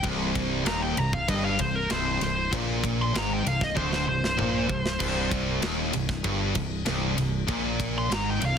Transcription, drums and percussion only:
0.04 kick, ride
0.35 kick, ride
0.66 snare, ride
0.97 ride
1.13 kick
1.28 kick, ride
1.59 kick, ride
1.90 snare, ride
2.21 snare, ride
2.53 kick, ride
2.84 kick, ride
3.15 snare, ride
3.47 ride
3.61 kick, snare
3.77 kick, high tom
3.93 snare
4.24 snare
4.39 mid tom
4.69 kick
4.86 snare
5.00 kick, crash
5.31 kick, ride
5.62 snare, ride
5.93 ride
6.09 kick, snare
6.24 kick, ride
6.55 kick, ride
6.86 snare, ride
7.18 ride
7.48 kick, ride
7.80 kick, ride
8.12 snare, ride
8.42 ride

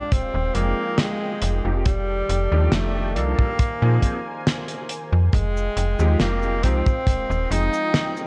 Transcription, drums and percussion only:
0.12 kick, closed hi-hat
0.55 closed hi-hat
0.98 snare, closed hi-hat
1.42 closed hi-hat
1.85 kick, closed hi-hat
2.29 closed hi-hat
2.72 snare, closed hi-hat
3.16 closed hi-hat
3.39 kick
3.59 kick, closed hi-hat
4.02 kick, closed hi-hat
4.47 snare, closed hi-hat
4.68 closed hi-hat
4.89 closed hi-hat
5.33 kick, closed hi-hat, cabasa
5.57 cabasa
5.77 closed hi-hat
5.99 cabasa
6.20 snare, closed hi-hat, cabasa
6.43 cabasa
6.63 kick, closed hi-hat
6.86 kick, cabasa
7.07 kick, closed hi-hat, cabasa
7.31 cabasa
7.51 closed hi-hat
7.73 cabasa
7.94 snare, closed hi-hat, cabasa
8.17 cabasa

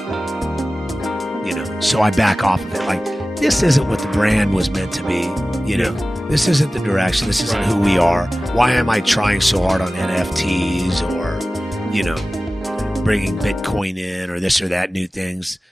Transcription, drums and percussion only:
0.11 mid tom
0.28 open hi-hat, shaker
0.42 shaker
0.58 open hi-hat, shaker
0.89 mid tom, open hi-hat, shaker
1.03 shaker
1.20 open hi-hat, shaker
1.51 open hi-hat, shaker
1.65 mid tom, shaker
1.82 shaker
2.13 open hi-hat, shaker
2.27 snare, shaker
2.44 mid tom, open hi-hat, shaker
2.75 open hi-hat, shaker
2.89 shaker
3.06 open hi-hat, shaker
3.20 mid tom
3.37 open hi-hat, shaker
3.51 kick, shaker
3.68 shaker
3.82 mid tom
3.99 open hi-hat, shaker
4.13 shaker
4.30 shaker
4.60 kick, mid tom, open hi-hat, shaker
4.75 snare, shaker
4.92 open hi-hat, shaker
5.22 open hi-hat, shaker
5.36 mid tom, shaker
5.53 open hi-hat, shaker
5.84 open hi-hat, shaker
5.98 kick, shaker
6.15 mid tom, shaker
6.46 open hi-hat, shaker
6.61 shaker
6.78 shaker
6.91 mid tom
7.08 kick, open hi-hat, shaker
7.22 kick, snare, shaker
7.39 open hi-hat, shaker
7.53 kick
7.70 mid tom, open hi-hat, shaker
7.84 shaker
8.01 open hi-hat, shaker
8.32 open hi-hat, shaker
8.46 kick, mid tom, shaker
8.63 shaker
8.94 open hi-hat, shaker
9.08 shaker
9.25 mid tom, shaker
9.55 kick, open hi-hat, shaker
9.69 snare, shaker
9.86 open hi-hat, shaker
10.00 mid tom
10.17 open hi-hat, shaker
10.32 shaker
10.48 open hi-hat, shaker
10.79 mid tom, open hi-hat, shaker
10.93 kick, shaker
11.10 shaker
11.41 open hi-hat, shaker
11.55 mid tom, shaker
11.72 open hi-hat, shaker
12.02 kick, open hi-hat, shaker
12.16 kick, snare, shaker
12.33 mid tom, open hi-hat, shaker
12.47 kick
12.65 open hi-hat, shaker
12.79 shaker
12.95 open hi-hat, shaker
13.10 mid tom
13.26 open hi-hat, shaker
13.40 kick, shaker
13.58 shaker
13.72 mid tom

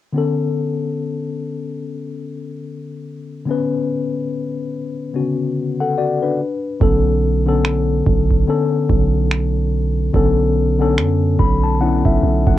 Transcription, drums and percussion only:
6.81 kick
7.65 finger snap
8.06 kick
8.30 kick
8.90 kick
9.31 finger snap
10.14 kick
10.98 finger snap
11.39 kick
12.05 kick
12.47 kick

